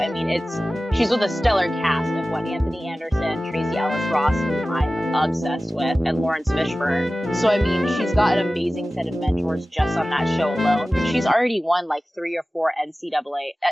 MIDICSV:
0, 0, Header, 1, 7, 480
1, 0, Start_track
1, 0, Key_signature, 0, "minor"
1, 0, Tempo, 374065
1, 1852, Time_signature, 9, 3, 24, 8
1, 7357, Tempo, 367422
1, 14657, End_track
2, 0, Start_track
2, 0, Title_t, "Trumpet"
2, 0, Program_c, 0, 56
2, 0, Note_on_c, 0, 71, 82
2, 154, Note_on_c, 0, 69, 90
2, 173, Note_off_c, 0, 71, 0
2, 424, Note_off_c, 0, 69, 0
2, 432, Note_on_c, 0, 69, 74
2, 619, Note_on_c, 0, 67, 88
2, 638, Note_off_c, 0, 69, 0
2, 904, Note_on_c, 0, 71, 85
2, 923, Note_off_c, 0, 67, 0
2, 1150, Note_on_c, 0, 69, 94
2, 1169, Note_off_c, 0, 71, 0
2, 1413, Note_on_c, 0, 72, 89
2, 1433, Note_off_c, 0, 69, 0
2, 1602, Note_on_c, 0, 71, 80
2, 1621, Note_off_c, 0, 72, 0
2, 1837, Note_on_c, 0, 69, 91
2, 1857, Note_off_c, 0, 71, 0
2, 3797, Note_off_c, 0, 69, 0
2, 4012, Note_on_c, 0, 67, 93
2, 4276, Note_on_c, 0, 69, 80
2, 4296, Note_off_c, 0, 67, 0
2, 4503, Note_off_c, 0, 69, 0
2, 4516, Note_on_c, 0, 69, 94
2, 4794, Note_on_c, 0, 71, 108
2, 4813, Note_off_c, 0, 69, 0
2, 4993, Note_on_c, 0, 72, 121
2, 5012, Note_off_c, 0, 71, 0
2, 5295, Note_on_c, 0, 71, 105
2, 5314, Note_off_c, 0, 72, 0
2, 5501, Note_on_c, 0, 72, 110
2, 5520, Note_off_c, 0, 71, 0
2, 5770, Note_on_c, 0, 71, 112
2, 5789, Note_off_c, 0, 72, 0
2, 5955, Note_on_c, 0, 67, 71
2, 5974, Note_off_c, 0, 71, 0
2, 6022, Note_on_c, 0, 69, 74
2, 6041, Note_off_c, 0, 67, 0
2, 6079, Note_on_c, 0, 67, 101
2, 6098, Note_off_c, 0, 69, 0
2, 6167, Note_off_c, 0, 67, 0
2, 6175, Note_on_c, 0, 69, 96
2, 6884, Note_off_c, 0, 69, 0
2, 8338, Note_on_c, 0, 67, 106
2, 8589, Note_off_c, 0, 67, 0
2, 8599, Note_on_c, 0, 69, 83
2, 8839, Note_on_c, 0, 71, 112
2, 8859, Note_off_c, 0, 69, 0
2, 9108, Note_off_c, 0, 71, 0
2, 9143, Note_on_c, 0, 71, 94
2, 9359, Note_on_c, 0, 69, 117
2, 9379, Note_off_c, 0, 71, 0
2, 9630, Note_on_c, 0, 71, 107
2, 9650, Note_off_c, 0, 69, 0
2, 9862, Note_on_c, 0, 72, 109
2, 9882, Note_off_c, 0, 71, 0
2, 10106, Note_on_c, 0, 74, 115
2, 10126, Note_off_c, 0, 72, 0
2, 10329, Note_on_c, 0, 71, 98
2, 10349, Note_off_c, 0, 74, 0
2, 10517, Note_off_c, 0, 71, 0
2, 10531, Note_on_c, 0, 71, 112
2, 11039, Note_off_c, 0, 71, 0
2, 12669, Note_on_c, 0, 67, 109
2, 12935, Note_on_c, 0, 69, 95
2, 12954, Note_off_c, 0, 67, 0
2, 13149, Note_off_c, 0, 69, 0
2, 13170, Note_on_c, 0, 69, 105
2, 13444, Note_on_c, 0, 71, 87
2, 13463, Note_off_c, 0, 69, 0
2, 13649, Note_off_c, 0, 71, 0
2, 13677, Note_on_c, 0, 72, 118
2, 13912, Note_off_c, 0, 72, 0
2, 13921, Note_on_c, 0, 71, 99
2, 14017, Note_off_c, 0, 71, 0
2, 14144, Note_on_c, 0, 72, 116
2, 14367, Note_off_c, 0, 72, 0
2, 14391, Note_on_c, 0, 71, 93
2, 14593, Note_on_c, 0, 67, 87
2, 14613, Note_off_c, 0, 71, 0
2, 14657, Note_off_c, 0, 67, 0
2, 14657, End_track
3, 0, Start_track
3, 0, Title_t, "French horn"
3, 0, Program_c, 1, 60
3, 1642, Note_on_c, 1, 60, 53
3, 1838, Note_off_c, 1, 60, 0
3, 2130, Note_on_c, 1, 60, 61
3, 2328, Note_off_c, 1, 60, 0
3, 2634, Note_on_c, 1, 60, 56
3, 2831, Note_off_c, 1, 60, 0
3, 3135, Note_on_c, 1, 60, 59
3, 3320, Note_off_c, 1, 60, 0
3, 3609, Note_on_c, 1, 60, 45
3, 3775, Note_off_c, 1, 60, 0
3, 5965, Note_on_c, 1, 60, 61
3, 6157, Note_off_c, 1, 60, 0
3, 6447, Note_on_c, 1, 60, 74
3, 6642, Note_off_c, 1, 60, 0
3, 6940, Note_on_c, 1, 60, 64
3, 7135, Note_off_c, 1, 60, 0
3, 7438, Note_on_c, 1, 60, 67
3, 7624, Note_off_c, 1, 60, 0
3, 7906, Note_on_c, 1, 60, 69
3, 8075, Note_off_c, 1, 60, 0
3, 10261, Note_on_c, 1, 62, 69
3, 10461, Note_off_c, 1, 62, 0
3, 10755, Note_on_c, 1, 62, 64
3, 10956, Note_off_c, 1, 62, 0
3, 11251, Note_on_c, 1, 62, 59
3, 11452, Note_off_c, 1, 62, 0
3, 11757, Note_on_c, 1, 62, 63
3, 11945, Note_off_c, 1, 62, 0
3, 12233, Note_on_c, 1, 62, 51
3, 12401, Note_off_c, 1, 62, 0
3, 14580, Note_on_c, 1, 60, 73
3, 14657, Note_off_c, 1, 60, 0
3, 14657, End_track
4, 0, Start_track
4, 0, Title_t, "Alto saxophone"
4, 0, Program_c, 2, 65
4, 0, Note_on_c, 2, 55, 75
4, 163, Note_on_c, 2, 52, 66
4, 183, Note_off_c, 2, 55, 0
4, 417, Note_off_c, 2, 52, 0
4, 424, Note_on_c, 2, 53, 69
4, 653, Note_on_c, 2, 52, 81
4, 672, Note_off_c, 2, 53, 0
4, 947, Note_on_c, 2, 55, 66
4, 966, Note_off_c, 2, 52, 0
4, 1168, Note_on_c, 2, 52, 74
4, 1187, Note_off_c, 2, 55, 0
4, 1420, Note_on_c, 2, 57, 71
4, 1439, Note_off_c, 2, 52, 0
4, 1614, Note_on_c, 2, 55, 63
4, 1633, Note_off_c, 2, 57, 0
4, 1857, Note_on_c, 2, 52, 69
4, 1876, Note_off_c, 2, 55, 0
4, 3807, Note_off_c, 2, 52, 0
4, 3992, Note_on_c, 2, 52, 77
4, 4286, Note_on_c, 2, 53, 77
4, 4305, Note_off_c, 2, 52, 0
4, 4508, Note_off_c, 2, 53, 0
4, 4520, Note_on_c, 2, 52, 91
4, 4800, Note_on_c, 2, 55, 91
4, 4819, Note_off_c, 2, 52, 0
4, 5003, Note_on_c, 2, 57, 97
4, 5023, Note_off_c, 2, 55, 0
4, 5289, Note_on_c, 2, 55, 80
4, 5308, Note_off_c, 2, 57, 0
4, 5503, Note_on_c, 2, 57, 87
4, 5523, Note_off_c, 2, 55, 0
4, 5749, Note_on_c, 2, 55, 86
4, 5769, Note_off_c, 2, 57, 0
4, 5955, Note_on_c, 2, 52, 61
4, 5974, Note_off_c, 2, 55, 0
4, 6001, Note_on_c, 2, 53, 60
4, 6020, Note_off_c, 2, 52, 0
4, 6066, Note_on_c, 2, 52, 72
4, 6085, Note_off_c, 2, 53, 0
4, 6169, Note_off_c, 2, 52, 0
4, 6180, Note_on_c, 2, 52, 76
4, 6887, Note_off_c, 2, 52, 0
4, 8319, Note_on_c, 2, 50, 82
4, 8579, Note_off_c, 2, 50, 0
4, 8597, Note_on_c, 2, 53, 77
4, 8830, Note_off_c, 2, 53, 0
4, 8830, Note_on_c, 2, 53, 72
4, 9082, Note_off_c, 2, 53, 0
4, 9090, Note_on_c, 2, 55, 78
4, 9330, Note_on_c, 2, 53, 86
4, 9349, Note_off_c, 2, 55, 0
4, 9600, Note_on_c, 2, 55, 81
4, 9620, Note_off_c, 2, 53, 0
4, 9811, Note_on_c, 2, 53, 85
4, 9830, Note_off_c, 2, 55, 0
4, 10067, Note_on_c, 2, 59, 97
4, 10087, Note_off_c, 2, 53, 0
4, 10285, Note_on_c, 2, 55, 88
4, 10304, Note_off_c, 2, 59, 0
4, 10483, Note_off_c, 2, 55, 0
4, 10491, Note_on_c, 2, 53, 93
4, 11017, Note_off_c, 2, 53, 0
4, 12655, Note_on_c, 2, 52, 86
4, 12931, Note_on_c, 2, 53, 75
4, 12950, Note_off_c, 2, 52, 0
4, 13141, Note_off_c, 2, 53, 0
4, 13149, Note_on_c, 2, 52, 91
4, 13440, Note_on_c, 2, 55, 85
4, 13459, Note_off_c, 2, 52, 0
4, 13647, Note_off_c, 2, 55, 0
4, 13663, Note_on_c, 2, 57, 113
4, 13905, Note_off_c, 2, 57, 0
4, 13949, Note_on_c, 2, 55, 77
4, 14038, Note_off_c, 2, 55, 0
4, 14146, Note_on_c, 2, 57, 94
4, 14368, Note_off_c, 2, 57, 0
4, 14411, Note_on_c, 2, 55, 87
4, 14646, Note_off_c, 2, 55, 0
4, 14657, End_track
5, 0, Start_track
5, 0, Title_t, "Trombone"
5, 0, Program_c, 3, 57
5, 1623, Note_on_c, 3, 52, 57
5, 1822, Note_off_c, 3, 52, 0
5, 2112, Note_on_c, 3, 52, 48
5, 2315, Note_off_c, 3, 52, 0
5, 2611, Note_on_c, 3, 52, 54
5, 2812, Note_off_c, 3, 52, 0
5, 3112, Note_on_c, 3, 52, 55
5, 3302, Note_off_c, 3, 52, 0
5, 3581, Note_on_c, 3, 52, 54
5, 3753, Note_off_c, 3, 52, 0
5, 5976, Note_on_c, 3, 52, 64
5, 6165, Note_off_c, 3, 52, 0
5, 6449, Note_on_c, 3, 52, 57
5, 6644, Note_off_c, 3, 52, 0
5, 6928, Note_on_c, 3, 52, 67
5, 7125, Note_off_c, 3, 52, 0
5, 7429, Note_on_c, 3, 52, 74
5, 7618, Note_off_c, 3, 52, 0
5, 7903, Note_on_c, 3, 52, 58
5, 8072, Note_off_c, 3, 52, 0
5, 10277, Note_on_c, 3, 53, 69
5, 10473, Note_off_c, 3, 53, 0
5, 10769, Note_on_c, 3, 53, 64
5, 10967, Note_off_c, 3, 53, 0
5, 11262, Note_on_c, 3, 53, 60
5, 11460, Note_off_c, 3, 53, 0
5, 11762, Note_on_c, 3, 53, 64
5, 11949, Note_off_c, 3, 53, 0
5, 12239, Note_on_c, 3, 53, 44
5, 12406, Note_off_c, 3, 53, 0
5, 14598, Note_on_c, 3, 52, 64
5, 14657, Note_off_c, 3, 52, 0
5, 14657, End_track
6, 0, Start_track
6, 0, Title_t, "Tuba"
6, 0, Program_c, 4, 58
6, 181, Note_on_c, 4, 40, 84
6, 454, Note_off_c, 4, 40, 0
6, 689, Note_on_c, 4, 33, 89
6, 959, Note_off_c, 4, 33, 0
6, 1183, Note_on_c, 4, 40, 97
6, 1319, Note_off_c, 4, 40, 0
6, 1854, Note_on_c, 4, 33, 92
6, 2127, Note_off_c, 4, 33, 0
6, 2343, Note_on_c, 4, 40, 89
6, 2618, Note_off_c, 4, 40, 0
6, 2842, Note_on_c, 4, 33, 81
6, 3116, Note_off_c, 4, 33, 0
6, 3347, Note_on_c, 4, 40, 91
6, 3483, Note_off_c, 4, 40, 0
6, 4007, Note_on_c, 4, 33, 107
6, 4281, Note_off_c, 4, 33, 0
6, 4509, Note_on_c, 4, 40, 94
6, 4781, Note_off_c, 4, 40, 0
6, 5010, Note_on_c, 4, 33, 94
6, 5279, Note_off_c, 4, 33, 0
6, 5506, Note_on_c, 4, 40, 112
6, 5872, Note_off_c, 4, 40, 0
6, 6172, Note_on_c, 4, 33, 102
6, 6441, Note_off_c, 4, 33, 0
6, 6661, Note_on_c, 4, 40, 97
6, 6931, Note_off_c, 4, 40, 0
6, 7150, Note_on_c, 4, 33, 87
6, 7421, Note_off_c, 4, 33, 0
6, 7658, Note_on_c, 4, 40, 115
6, 8028, Note_off_c, 4, 40, 0
6, 8343, Note_on_c, 4, 35, 114
6, 8612, Note_off_c, 4, 35, 0
6, 8824, Note_on_c, 4, 41, 109
6, 9097, Note_off_c, 4, 41, 0
6, 9325, Note_on_c, 4, 35, 101
6, 9597, Note_off_c, 4, 35, 0
6, 9830, Note_on_c, 4, 41, 115
6, 10198, Note_off_c, 4, 41, 0
6, 10495, Note_on_c, 4, 35, 126
6, 10767, Note_off_c, 4, 35, 0
6, 10989, Note_on_c, 4, 41, 95
6, 11261, Note_off_c, 4, 41, 0
6, 11502, Note_on_c, 4, 35, 92
6, 11769, Note_off_c, 4, 35, 0
6, 11972, Note_on_c, 4, 41, 110
6, 12343, Note_off_c, 4, 41, 0
6, 12655, Note_on_c, 4, 33, 111
6, 12925, Note_off_c, 4, 33, 0
6, 13164, Note_on_c, 4, 40, 100
6, 13429, Note_off_c, 4, 40, 0
6, 13656, Note_on_c, 4, 33, 100
6, 13921, Note_off_c, 4, 33, 0
6, 14136, Note_on_c, 4, 40, 116
6, 14501, Note_off_c, 4, 40, 0
6, 14657, End_track
7, 0, Start_track
7, 0, Title_t, "Drums"
7, 197, Note_on_c, 9, 38, 23
7, 326, Note_off_c, 9, 38, 0
7, 471, Note_on_c, 9, 38, 32
7, 600, Note_off_c, 9, 38, 0
7, 683, Note_on_c, 9, 38, 30
7, 811, Note_off_c, 9, 38, 0
7, 958, Note_on_c, 9, 38, 32
7, 1086, Note_off_c, 9, 38, 0
7, 1175, Note_on_c, 9, 36, 87
7, 1303, Note_off_c, 9, 36, 0
7, 1312, Note_on_c, 9, 38, 21
7, 1441, Note_off_c, 9, 38, 0
7, 1444, Note_on_c, 9, 38, 30
7, 1573, Note_off_c, 9, 38, 0
7, 1652, Note_on_c, 9, 38, 28
7, 1781, Note_off_c, 9, 38, 0
7, 1849, Note_on_c, 9, 36, 89
7, 1978, Note_off_c, 9, 36, 0
7, 1989, Note_on_c, 9, 38, 23
7, 2117, Note_off_c, 9, 38, 0
7, 2138, Note_on_c, 9, 38, 22
7, 2266, Note_off_c, 9, 38, 0
7, 2355, Note_on_c, 9, 38, 24
7, 2482, Note_off_c, 9, 38, 0
7, 2482, Note_on_c, 9, 38, 23
7, 2610, Note_off_c, 9, 38, 0
7, 2624, Note_on_c, 9, 38, 28
7, 2752, Note_off_c, 9, 38, 0
7, 2857, Note_on_c, 9, 38, 29
7, 2985, Note_off_c, 9, 38, 0
7, 2993, Note_on_c, 9, 38, 25
7, 3122, Note_off_c, 9, 38, 0
7, 3141, Note_on_c, 9, 38, 35
7, 3269, Note_off_c, 9, 38, 0
7, 3335, Note_on_c, 9, 36, 83
7, 3463, Note_off_c, 9, 36, 0
7, 3464, Note_on_c, 9, 38, 25
7, 3582, Note_off_c, 9, 38, 0
7, 3582, Note_on_c, 9, 38, 29
7, 3710, Note_off_c, 9, 38, 0
7, 3794, Note_on_c, 9, 38, 23
7, 3898, Note_off_c, 9, 38, 0
7, 3898, Note_on_c, 9, 38, 20
7, 4005, Note_on_c, 9, 36, 97
7, 4027, Note_off_c, 9, 38, 0
7, 4134, Note_off_c, 9, 36, 0
7, 4287, Note_on_c, 9, 38, 28
7, 4413, Note_off_c, 9, 38, 0
7, 4413, Note_on_c, 9, 38, 30
7, 4499, Note_off_c, 9, 38, 0
7, 4499, Note_on_c, 9, 38, 28
7, 4627, Note_off_c, 9, 38, 0
7, 4778, Note_on_c, 9, 38, 33
7, 4906, Note_off_c, 9, 38, 0
7, 5009, Note_on_c, 9, 38, 31
7, 5138, Note_off_c, 9, 38, 0
7, 5150, Note_on_c, 9, 38, 30
7, 5279, Note_off_c, 9, 38, 0
7, 5287, Note_on_c, 9, 38, 37
7, 5404, Note_off_c, 9, 38, 0
7, 5404, Note_on_c, 9, 38, 25
7, 5494, Note_on_c, 9, 36, 92
7, 5532, Note_off_c, 9, 38, 0
7, 5623, Note_off_c, 9, 36, 0
7, 5761, Note_on_c, 9, 38, 33
7, 5855, Note_off_c, 9, 38, 0
7, 5855, Note_on_c, 9, 38, 31
7, 5963, Note_off_c, 9, 38, 0
7, 5963, Note_on_c, 9, 38, 29
7, 6076, Note_off_c, 9, 38, 0
7, 6076, Note_on_c, 9, 38, 29
7, 6166, Note_on_c, 9, 36, 101
7, 6205, Note_off_c, 9, 38, 0
7, 6294, Note_off_c, 9, 36, 0
7, 6434, Note_on_c, 9, 38, 34
7, 6562, Note_off_c, 9, 38, 0
7, 6562, Note_on_c, 9, 38, 25
7, 6668, Note_off_c, 9, 38, 0
7, 6668, Note_on_c, 9, 38, 28
7, 6797, Note_off_c, 9, 38, 0
7, 6961, Note_on_c, 9, 38, 29
7, 7089, Note_off_c, 9, 38, 0
7, 7164, Note_on_c, 9, 38, 34
7, 7285, Note_off_c, 9, 38, 0
7, 7285, Note_on_c, 9, 38, 25
7, 7414, Note_off_c, 9, 38, 0
7, 7422, Note_on_c, 9, 38, 31
7, 7529, Note_off_c, 9, 38, 0
7, 7529, Note_on_c, 9, 38, 29
7, 7640, Note_on_c, 9, 36, 99
7, 7660, Note_off_c, 9, 38, 0
7, 7771, Note_off_c, 9, 36, 0
7, 7884, Note_on_c, 9, 38, 31
7, 8002, Note_off_c, 9, 38, 0
7, 8002, Note_on_c, 9, 38, 26
7, 8118, Note_off_c, 9, 38, 0
7, 8118, Note_on_c, 9, 38, 32
7, 8203, Note_off_c, 9, 38, 0
7, 8203, Note_on_c, 9, 38, 23
7, 8318, Note_on_c, 9, 36, 91
7, 8333, Note_off_c, 9, 38, 0
7, 8449, Note_off_c, 9, 36, 0
7, 8592, Note_on_c, 9, 38, 27
7, 8688, Note_off_c, 9, 38, 0
7, 8688, Note_on_c, 9, 38, 28
7, 8810, Note_off_c, 9, 38, 0
7, 8810, Note_on_c, 9, 38, 26
7, 8941, Note_off_c, 9, 38, 0
7, 9088, Note_on_c, 9, 38, 26
7, 9218, Note_off_c, 9, 38, 0
7, 9307, Note_on_c, 9, 38, 33
7, 9437, Note_off_c, 9, 38, 0
7, 9467, Note_on_c, 9, 38, 32
7, 9597, Note_off_c, 9, 38, 0
7, 9597, Note_on_c, 9, 38, 36
7, 9699, Note_off_c, 9, 38, 0
7, 9699, Note_on_c, 9, 38, 27
7, 9808, Note_on_c, 9, 36, 93
7, 9830, Note_off_c, 9, 38, 0
7, 9939, Note_off_c, 9, 36, 0
7, 10071, Note_on_c, 9, 38, 33
7, 10192, Note_off_c, 9, 38, 0
7, 10192, Note_on_c, 9, 38, 31
7, 10296, Note_off_c, 9, 38, 0
7, 10296, Note_on_c, 9, 38, 34
7, 10404, Note_off_c, 9, 38, 0
7, 10404, Note_on_c, 9, 38, 27
7, 10500, Note_on_c, 9, 36, 99
7, 10535, Note_off_c, 9, 38, 0
7, 10630, Note_off_c, 9, 36, 0
7, 10788, Note_on_c, 9, 38, 30
7, 10918, Note_off_c, 9, 38, 0
7, 11021, Note_on_c, 9, 38, 32
7, 11150, Note_off_c, 9, 38, 0
7, 11150, Note_on_c, 9, 38, 34
7, 11281, Note_off_c, 9, 38, 0
7, 11298, Note_on_c, 9, 38, 29
7, 11402, Note_off_c, 9, 38, 0
7, 11402, Note_on_c, 9, 38, 33
7, 11492, Note_off_c, 9, 38, 0
7, 11492, Note_on_c, 9, 38, 36
7, 11623, Note_off_c, 9, 38, 0
7, 11645, Note_on_c, 9, 38, 28
7, 11771, Note_off_c, 9, 38, 0
7, 11771, Note_on_c, 9, 38, 33
7, 11890, Note_off_c, 9, 38, 0
7, 11890, Note_on_c, 9, 38, 30
7, 11986, Note_on_c, 9, 36, 102
7, 12021, Note_off_c, 9, 38, 0
7, 12116, Note_off_c, 9, 36, 0
7, 12125, Note_on_c, 9, 38, 30
7, 12240, Note_off_c, 9, 38, 0
7, 12240, Note_on_c, 9, 38, 33
7, 12349, Note_off_c, 9, 38, 0
7, 12349, Note_on_c, 9, 38, 32
7, 12441, Note_off_c, 9, 38, 0
7, 12441, Note_on_c, 9, 38, 31
7, 12571, Note_off_c, 9, 38, 0
7, 12656, Note_on_c, 9, 36, 109
7, 12786, Note_off_c, 9, 36, 0
7, 12948, Note_on_c, 9, 38, 35
7, 13048, Note_off_c, 9, 38, 0
7, 13048, Note_on_c, 9, 38, 29
7, 13152, Note_off_c, 9, 38, 0
7, 13152, Note_on_c, 9, 38, 27
7, 13283, Note_off_c, 9, 38, 0
7, 13445, Note_on_c, 9, 38, 34
7, 13575, Note_off_c, 9, 38, 0
7, 13643, Note_on_c, 9, 38, 31
7, 13774, Note_off_c, 9, 38, 0
7, 13778, Note_on_c, 9, 38, 36
7, 13909, Note_off_c, 9, 38, 0
7, 13922, Note_on_c, 9, 38, 37
7, 14046, Note_off_c, 9, 38, 0
7, 14046, Note_on_c, 9, 38, 30
7, 14133, Note_on_c, 9, 36, 101
7, 14177, Note_off_c, 9, 38, 0
7, 14264, Note_off_c, 9, 36, 0
7, 14383, Note_on_c, 9, 38, 31
7, 14479, Note_off_c, 9, 38, 0
7, 14479, Note_on_c, 9, 38, 32
7, 14583, Note_off_c, 9, 38, 0
7, 14583, Note_on_c, 9, 38, 32
7, 14657, Note_off_c, 9, 38, 0
7, 14657, End_track
0, 0, End_of_file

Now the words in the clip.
I mean, it's she's with a stellar cast of what Anthony Anderson, Tracee Ellis Ross, whom I'm obsessed with, and Laurence Fishburne. So I mean, she's got an amazing set of mentors just on that show alone. But she's already won like three or four NCAA,